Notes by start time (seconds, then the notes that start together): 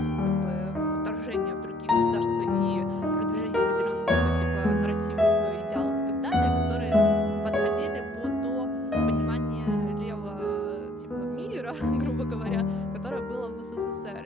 Already playing: D#2 G5
0.18 G3
0.75 D#4
1.33 G4
1.89 A#2 A#5
2.48 G3
3.02 D#4
3.54 G4 A#4
4.08 E2 C#5
4.64 G#3
5.18 G#4 E5
5.75 C#4
6.32 E2 F#5
6.92 G#3 E5
7.53 G#4 C#5
8.24 C#4
8.92 D#2 D#5
9.67 G#3
10.39 G#4
11.10 B3
11.81 D#2
12.46 G3
13.11 A#4
13.77 G4